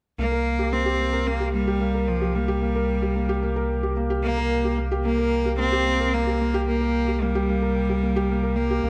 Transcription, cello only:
0, 0, Header, 1, 2, 480
1, 0, Start_track
1, 0, Tempo, 540541
1, 165, Time_signature, 4, 2, 24, 8
1, 7894, End_track
2, 0, Start_track
2, 0, Title_t, "Cello"
2, 0, Program_c, 0, 42
2, 175, Note_on_c, 0, 58, 96
2, 645, Note_on_c, 0, 60, 91
2, 658, Note_off_c, 0, 58, 0
2, 1128, Note_on_c, 0, 58, 96
2, 1142, Note_off_c, 0, 60, 0
2, 1362, Note_off_c, 0, 58, 0
2, 1367, Note_on_c, 0, 55, 91
2, 1843, Note_on_c, 0, 53, 86
2, 1857, Note_off_c, 0, 55, 0
2, 2083, Note_on_c, 0, 55, 79
2, 2096, Note_off_c, 0, 53, 0
2, 3524, Note_off_c, 0, 55, 0
2, 3761, Note_on_c, 0, 58, 104
2, 4209, Note_off_c, 0, 58, 0
2, 4488, Note_on_c, 0, 58, 90
2, 4933, Note_off_c, 0, 58, 0
2, 4968, Note_on_c, 0, 60, 116
2, 5454, Note_on_c, 0, 58, 99
2, 5467, Note_off_c, 0, 60, 0
2, 5929, Note_off_c, 0, 58, 0
2, 5934, Note_on_c, 0, 58, 96
2, 6412, Note_on_c, 0, 55, 85
2, 6426, Note_off_c, 0, 58, 0
2, 7605, Note_on_c, 0, 58, 83
2, 7618, Note_off_c, 0, 55, 0
2, 7894, Note_off_c, 0, 58, 0
2, 7894, End_track
0, 0, End_of_file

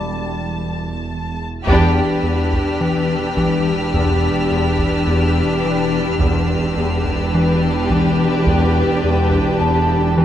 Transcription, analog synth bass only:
0, 0, Header, 1, 2, 480
1, 0, Start_track
1, 0, Key_signature, 1, "minor"
1, 0, Tempo, 1132075
1, 711, Time_signature, 4, 2, 24, 8
1, 4345, End_track
2, 0, Start_track
2, 0, Title_t, "Analog synth bass"
2, 0, Program_c, 0, 38
2, 708, Note_on_c, 0, 40, 106
2, 853, Note_off_c, 0, 40, 0
2, 947, Note_on_c, 0, 40, 54
2, 1092, Note_off_c, 0, 40, 0
2, 1190, Note_on_c, 0, 52, 46
2, 1335, Note_off_c, 0, 52, 0
2, 1430, Note_on_c, 0, 52, 59
2, 1574, Note_off_c, 0, 52, 0
2, 1670, Note_on_c, 0, 40, 68
2, 1815, Note_off_c, 0, 40, 0
2, 1912, Note_on_c, 0, 40, 56
2, 2056, Note_off_c, 0, 40, 0
2, 2152, Note_on_c, 0, 40, 59
2, 2296, Note_off_c, 0, 40, 0
2, 2396, Note_on_c, 0, 52, 52
2, 2538, Note_off_c, 0, 52, 0
2, 2632, Note_on_c, 0, 40, 81
2, 2776, Note_off_c, 0, 40, 0
2, 2874, Note_on_c, 0, 40, 57
2, 3017, Note_off_c, 0, 40, 0
2, 3115, Note_on_c, 0, 52, 47
2, 3258, Note_off_c, 0, 52, 0
2, 3354, Note_on_c, 0, 52, 51
2, 3497, Note_off_c, 0, 52, 0
2, 3596, Note_on_c, 0, 40, 75
2, 3739, Note_off_c, 0, 40, 0
2, 3833, Note_on_c, 0, 40, 59
2, 3977, Note_off_c, 0, 40, 0
2, 4075, Note_on_c, 0, 40, 55
2, 4218, Note_off_c, 0, 40, 0
2, 4314, Note_on_c, 0, 52, 61
2, 4345, Note_off_c, 0, 52, 0
2, 4345, End_track
0, 0, End_of_file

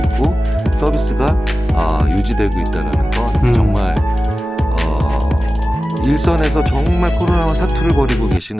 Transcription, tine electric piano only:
0, 0, Header, 1, 2, 480
1, 0, Start_track
1, 0, Tempo, 413793
1, 762, Time_signature, 4, 2, 24, 8
1, 9712, End_track
2, 0, Start_track
2, 0, Title_t, "Tine electric piano"
2, 0, Program_c, 0, 4
2, 0, Control_c, 0, 64, 127
2, 0, Note_on_c, 0, 57, 75
2, 0, Note_on_c, 0, 64, 69
2, 0, Note_on_c, 0, 68, 67
2, 0, Note_on_c, 0, 73, 76
2, 379, Note_off_c, 0, 57, 0
2, 384, Note_off_c, 0, 64, 0
2, 390, Note_off_c, 0, 68, 0
2, 395, Note_off_c, 0, 73, 0
2, 747, Note_on_c, 0, 56, 97
2, 758, Note_on_c, 0, 63, 84
2, 768, Note_on_c, 0, 66, 90
2, 778, Note_on_c, 0, 71, 113
2, 779, Control_c, 0, 64, 0
2, 963, Control_c, 0, 64, 127
2, 1063, Note_off_c, 0, 56, 0
2, 1069, Note_off_c, 0, 63, 0
2, 1074, Note_off_c, 0, 66, 0
2, 1079, Note_off_c, 0, 71, 0
2, 1110, Note_on_c, 0, 56, 72
2, 1120, Note_on_c, 0, 63, 66
2, 1130, Note_on_c, 0, 66, 67
2, 1141, Note_on_c, 0, 71, 83
2, 1425, Note_off_c, 0, 56, 0
2, 1430, Note_off_c, 0, 63, 0
2, 1435, Note_off_c, 0, 66, 0
2, 1440, Note_off_c, 0, 71, 0
2, 1471, Note_on_c, 0, 56, 66
2, 1481, Note_on_c, 0, 63, 65
2, 1491, Note_on_c, 0, 66, 69
2, 1501, Note_on_c, 0, 68, 76
2, 2300, Note_off_c, 0, 56, 0
2, 2305, Note_off_c, 0, 63, 0
2, 2310, Note_off_c, 0, 66, 0
2, 2315, Note_off_c, 0, 68, 0
2, 3027, Note_on_c, 0, 56, 72
2, 3037, Note_on_c, 0, 63, 68
2, 3047, Note_on_c, 0, 66, 69
2, 3057, Note_on_c, 0, 68, 77
2, 3343, Note_off_c, 0, 56, 0
2, 3348, Note_off_c, 0, 63, 0
2, 3353, Note_off_c, 0, 66, 0
2, 3358, Note_off_c, 0, 68, 0
2, 3387, Note_on_c, 0, 56, 75
2, 3398, Note_on_c, 0, 63, 66
2, 3408, Note_on_c, 0, 66, 69
2, 3418, Note_on_c, 0, 73, 79
2, 4218, Note_off_c, 0, 56, 0
2, 4223, Note_off_c, 0, 63, 0
2, 4228, Note_off_c, 0, 66, 0
2, 4233, Note_off_c, 0, 73, 0
2, 4583, Note_on_c, 0, 57, 98
2, 4594, Note_on_c, 0, 64, 93
2, 4604, Note_on_c, 0, 68, 92
2, 4614, Note_on_c, 0, 73, 109
2, 4619, Control_c, 0, 64, 0
2, 4792, Control_c, 0, 64, 127
2, 4901, Note_off_c, 0, 57, 0
2, 4907, Note_off_c, 0, 64, 0
2, 4912, Note_off_c, 0, 68, 0
2, 4917, Note_off_c, 0, 73, 0
2, 4947, Note_on_c, 0, 57, 77
2, 4958, Note_on_c, 0, 64, 69
2, 4967, Note_on_c, 0, 68, 69
2, 4978, Note_on_c, 0, 73, 85
2, 5263, Note_off_c, 0, 57, 0
2, 5269, Note_off_c, 0, 64, 0
2, 5273, Note_off_c, 0, 68, 0
2, 5279, Note_off_c, 0, 73, 0
2, 5302, Note_on_c, 0, 57, 71
2, 5313, Note_on_c, 0, 64, 66
2, 5323, Note_on_c, 0, 68, 66
2, 5333, Note_on_c, 0, 71, 73
2, 6136, Note_off_c, 0, 57, 0
2, 6141, Note_off_c, 0, 64, 0
2, 6146, Note_off_c, 0, 68, 0
2, 6151, Note_off_c, 0, 71, 0
2, 6867, Note_on_c, 0, 57, 79
2, 6877, Note_on_c, 0, 64, 67
2, 6887, Note_on_c, 0, 68, 63
2, 6897, Note_on_c, 0, 73, 80
2, 7183, Note_off_c, 0, 57, 0
2, 7188, Note_off_c, 0, 64, 0
2, 7193, Note_off_c, 0, 68, 0
2, 7198, Note_off_c, 0, 73, 0
2, 7229, Note_on_c, 0, 57, 77
2, 7239, Note_on_c, 0, 64, 67
2, 7250, Note_on_c, 0, 68, 67
2, 7260, Note_on_c, 0, 73, 77
2, 8059, Note_off_c, 0, 57, 0
2, 8064, Note_off_c, 0, 64, 0
2, 8069, Note_off_c, 0, 68, 0
2, 8074, Note_off_c, 0, 73, 0
2, 8428, Note_on_c, 0, 56, 98
2, 8437, Note_on_c, 0, 63, 84
2, 8448, Note_on_c, 0, 66, 91
2, 8457, Control_c, 0, 64, 0
2, 8458, Note_on_c, 0, 71, 111
2, 8663, Control_c, 0, 64, 127
2, 8744, Note_off_c, 0, 56, 0
2, 8748, Note_off_c, 0, 63, 0
2, 8754, Note_off_c, 0, 66, 0
2, 8759, Note_off_c, 0, 71, 0
2, 8791, Note_on_c, 0, 56, 70
2, 8800, Note_on_c, 0, 63, 66
2, 8811, Note_on_c, 0, 66, 65
2, 8821, Note_on_c, 0, 71, 84
2, 9105, Note_off_c, 0, 56, 0
2, 9110, Note_off_c, 0, 63, 0
2, 9115, Note_off_c, 0, 66, 0
2, 9120, Note_off_c, 0, 71, 0
2, 9150, Note_on_c, 0, 56, 66
2, 9160, Note_on_c, 0, 63, 62
2, 9170, Note_on_c, 0, 66, 72
2, 9181, Note_on_c, 0, 68, 80
2, 9712, Note_off_c, 0, 56, 0
2, 9712, Note_off_c, 0, 63, 0
2, 9712, Note_off_c, 0, 66, 0
2, 9712, Note_off_c, 0, 68, 0
2, 9712, End_track
0, 0, End_of_file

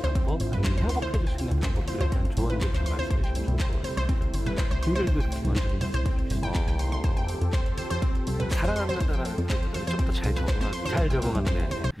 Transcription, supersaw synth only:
0, 0, Header, 1, 2, 480
1, 0, Start_track
1, 0, Key_signature, 0, "major"
1, 0, Tempo, 491803
1, 1111, Time_signature, 4, 2, 24, 8
1, 11621, End_track
2, 0, Start_track
2, 0, Title_t, "Supersaw synth"
2, 0, Program_c, 0, 81
2, 0, Note_on_c, 0, 50, 79
2, 0, Note_on_c, 0, 57, 70
2, 0, Note_on_c, 0, 64, 72
2, 0, Note_on_c, 0, 65, 85
2, 2992, Note_off_c, 0, 50, 0
2, 2992, Note_off_c, 0, 64, 0
2, 2992, Note_off_c, 0, 65, 0
2, 3033, Note_on_c, 0, 55, 71
2, 3033, Note_on_c, 0, 64, 88
2, 3034, Note_on_c, 0, 48, 76
2, 6832, Note_off_c, 0, 57, 0
2, 6834, Note_off_c, 0, 48, 0
2, 6834, Note_off_c, 0, 55, 0
2, 6834, Note_off_c, 0, 64, 0
2, 6870, Note_on_c, 0, 53, 80
2, 6870, Note_on_c, 0, 69, 86
2, 6871, Note_on_c, 0, 60, 70
2, 6871, Note_on_c, 0, 67, 71
2, 8772, Note_off_c, 0, 67, 0
2, 8789, Note_on_c, 0, 65, 70
2, 10672, Note_off_c, 0, 53, 0
2, 10672, Note_off_c, 0, 60, 0
2, 10672, Note_off_c, 0, 69, 0
2, 10691, Note_off_c, 0, 65, 0
2, 10709, Note_on_c, 0, 48, 76
2, 10709, Note_on_c, 0, 55, 71
2, 10710, Note_on_c, 0, 57, 71
2, 10710, Note_on_c, 0, 64, 88
2, 11621, Note_off_c, 0, 48, 0
2, 11621, Note_off_c, 0, 55, 0
2, 11621, Note_off_c, 0, 57, 0
2, 11621, Note_off_c, 0, 64, 0
2, 11621, End_track
0, 0, End_of_file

